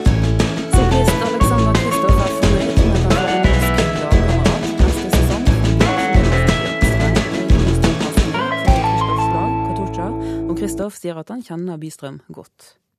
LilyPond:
<<
  \new Staff \with { instrumentName = "Clean electric guitar" } { \time 4/4 \key a \major \tempo 4 = 177 r2 fis'8 a'8 b'4 | cis''4 c''8 cis''2~ cis''8~ | cis''8 r8 <d'' fis''>8 <d'' fis''>8 <b' e''>8 <b' e''>8 e''4~ | e''2 r2 |
r4 <cis'' fis''>8 <cis'' fis''>8 <c'' e''>8 <c'' e''>8 e''4~ | e''2 r2 | r8 c''8 e''8 g''8 a''8 c'''8 a''4~ | a''1 | }
  \new Staff \with { instrumentName = "Steel-string acoustic guitar" } { \time 4/4 \key a \major <a, e a cis' e'>8 <a cis' e'>8 <a, e a cis' e'>8 <a cis' e'>8 <e a cis' e'>8 <a cis' e'>8 <a, e a cis' e'>8 <a cis' e'>8 | <a, e a cis' e'>8 <a cis' e'>8 <a, e a cis' e'>8 <a cis' e'>8 <e a cis' e'>8 <a cis' e'>8 <a, e a cis' e'>8 <a cis' e'>8 | <e, b, e gis b e'>8 <e gis b e'>8 <e, b, e gis b e'>8 <e gis b e'>8 <e gis b e'>8 <e gis b e'>8 <e, b, e gis b e'>8 <e gis b e'>8 | <e, b, e gis b e'>8 <e gis b e'>8 <e, b, e gis b e'>8 <e gis b e'>8 <e gis b e'>8 <e gis b e'>8 <e, b, e gis b e'>8 <e gis b e'>8 |
<a, e a cis' e'>8 <a cis' e'>8 <a, e a cis' e'>8 <a cis' e'>8 <e a cis' e'>8 <a cis' e'>8 <a, e a cis' e'>8 <a cis' e'>8 | <a, e a cis' e'>8 <a cis' e'>8 <a, e a cis' e'>8 <a cis' e'>8 <e a cis' e'>8 <a cis' e'>8 <a, e a cis' e'>8 <a cis' e'>8 | <a, e a cis' e'>8 r4 <a, e a cis' e'>2~ <a, e a cis' e'>8~ | <a, e a cis' e'>1 | }
  \new Staff \with { instrumentName = "Upright bass" } { \clef bass \time 4/4 \key a \major a,,4. r8 e,,4. r8 | a,,4. r8 g,,8 r8 fis,,8 r8 | e,,4. r8 b,,4. r8 | e,,4. r8 cis,8 r8 b,,8 r8 |
a,,4. r8 e,,4. r8 | a,,4. r8 e,,4. r8 | a,,8 r4 a,,2~ a,,8~ | a,,1 | }
  \new DrumStaff \with { instrumentName = "Drums" } \drummode { \time 4/4 <bd sn>8 sn8 <hhp sn>8 sn8 <bd sn>16 sn16 sn8 <hhp sn>8 sn8 | <bd sn>8 sn8 <hhp sn>8 sn8 <bd sn>16 sn16 sn8 <hhp sn>8 sn16 sn16 | <bd sn>8 sn8 <hhp sn>8 sn8 <bd sn>16 sn16 sn8 <hhp sn>8 sn8 | <bd sn>8 sn8 <hhp sn>8 sn8 <bd sn>16 sn16 sn8 <hhp sn>8 sn8 |
<bd sn>8 sn8 <hhp sn>8 sn8 <bd sn>16 sn16 sn8 <hhp sn>8 sn8 | <bd sn>8 sn8 <hhp sn>8 sn8 <bd sn>16 sn16 sn8 <hhp sn>8 sn8 | <bd sn>4 r8 <cymc bd>8 r4 r4 | r4 r4 r4 r4 | }
>>